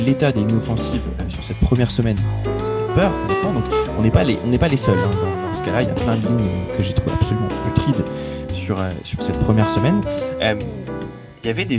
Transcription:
Already playing: tenor saxophone C4
0.08 upright bass E2, ride
0.35 grand piano G3 C4 F#4 B4 D5
0.49 upright bass D2, hi-hat pedal, ride
0.64 snare
0.77 grand piano E3 A3 D4 G4 D5, snare, ride
0.91 upright bass C2, snare, hi-hat pedal
1.06 mid tom
1.20 mid tom
1.33 upright bass A1, kick, crash
1.75 upright bass G1, hi-hat pedal, ride
2.02 kick, ride
2.17 upright bass G#1, hi-hat pedal, ride
2.44 grand piano G3 C4 F#4 B4 E5, tenor saxophone G#4, ride
2.59 upright bass A1, tenor saxophone A4, ride
2.88 tenor saxophone F#4
3.01 upright bass B1, grand piano F#3 B3 E4 A4 D5, tenor saxophone E4, hi-hat pedal, ride
3.28 tenor saxophone G4, muted upright bass stroke, snare, ride
3.43 upright bass C2, ride
3.47 tenor saxophone F#4
3.71 tenor saxophone A4, snare
3.85 upright bass D2, grand piano G3 C4 F4 A#4 D#5, ride
4.12 grand piano F#3 B3 E4 A4 D5
4.27 upright bass E2, snare, hi-hat pedal, ride
4.55 kick, ride
4.69 upright bass A2, hi-hat pedal, ride
4.83 tenor saxophone C5
4.94 tenor saxophone B4, snare, ride
5.05 tenor saxophone G#4
5.12 upright bass F#2, tenor saxophone A4, ride
5.25 tenor saxophone G4
5.35 tenor saxophone F#4
5.47 tenor saxophone E4
5.53 upright bass D2, tenor saxophone F#4, hi-hat pedal
5.67 tenor saxophone E4, mid tom
5.78 tenor saxophone D4
5.83 mid tom
5.88 tenor saxophone C4
5.96 upright bass E2, snare, hi-hat pedal
6.00 tenor saxophone B3
6.11 snare
6.24 grand piano F#3 B3 E4 A4 D5, mid tom
6.38 upright bass A1, kick, crash
6.69 tenor saxophone C4
6.80 upright bass B1, hi-hat pedal, ride
7.07 tenor saxophone E4, snare, ride
7.22 upright bass C2, tenor saxophone F#4, hi-hat pedal
7.50 grand piano E3 A3 D4 G4 B4, tenor saxophone E4, snare, ride
7.64 upright bass E2
7.92 grand piano E3 A3 D4 G4 B4, tenor saxophone C4, snare
8.06 upright bass D2, ride
8.49 upright bass F#2, hi-hat pedal, ride
8.76 snare, ride
8.90 upright bass E2, ride
9.17 grand piano E3 A3 D4 G4 B4, tenor saxophone B3
9.33 upright bass D2, hi-hat pedal, ride
9.60 tenor saxophone E4, ride
9.75 upright bass C2, snare, hi-hat pedal
9.89 upright bass A1
10.02 upright bass G1, tenor saxophone D4, kick, ride
10.17 upright bass E2, tenor saxophone C4, ride
10.60 upright bass C2, hi-hat pedal, ride
10.87 grand piano E3 A3 D4 G4 B4, ride
11.01 upright bass B1, ride
11.29 muted upright bass stroke
11.44 upright bass A1, ride

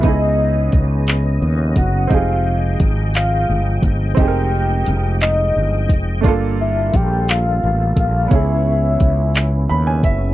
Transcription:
0.01 fretless electric bass C#2, tonewheel organ C#3 B3 C#4 D#5, grand piano B3 D#4, kick, closed hi-hat
0.05 grand piano E4 G#4, soft synth lead D#5
0.72 fretless electric bass C#2, kick, closed hi-hat
1.07 clap, closed hi-hat
1.42 fretless electric bass D#2
1.76 fretless electric bass F#1, soft synth lead F#5, kick, closed hi-hat
2.07 fretless electric bass F1, tonewheel organ F3 G#3 G5, grand piano C4 D#4, kick, closed hi-hat
2.12 grand piano G4 G#4, soft synth lead F5
2.80 fretless electric bass G#1, kick, closed hi-hat
3.14 soft synth lead F5, clap, closed hi-hat
3.49 fretless electric bass G1
3.82 fretless electric bass G1, kick, closed hi-hat
4.15 fretless electric bass F1, grand piano C4 D#4, soft synth lead G5, kick, closed hi-hat
4.19 grand piano G4 G#4
4.28 grand piano A#4
4.86 fretless electric bass F1, closed hi-hat
5.21 soft synth lead D#5, clap, closed hi-hat
5.56 fretless electric bass G1
5.89 fretless electric bass F1, kick, closed hi-hat
6.21 tonewheel organ G3 A#3 F4 A4, grand piano A3 D4, kick, closed hi-hat
6.25 fretless electric bass G1, grand piano A#3 F4 A4
6.61 soft synth lead E5
6.94 fretless electric bass A#1, soft synth lead G5, kick, closed hi-hat
7.28 soft synth lead F5, clap, closed hi-hat
7.64 fretless electric bass A1
7.96 fretless electric bass A#1, soft synth lead F5, kick, closed hi-hat
8.28 fretless electric bass C#2, tonewheel organ C#3 B3 C#4 E4, grand piano B3 C#4, kick, closed hi-hat
8.32 grand piano E4 G#4, soft synth lead E5
9.00 fretless electric bass C#2, kick, closed hi-hat
9.35 clap, closed hi-hat
9.69 fretless electric bass D#2, grand piano B5
9.87 grand piano G#5
10.03 fretless electric bass F#1, grand piano E5, kick, closed hi-hat

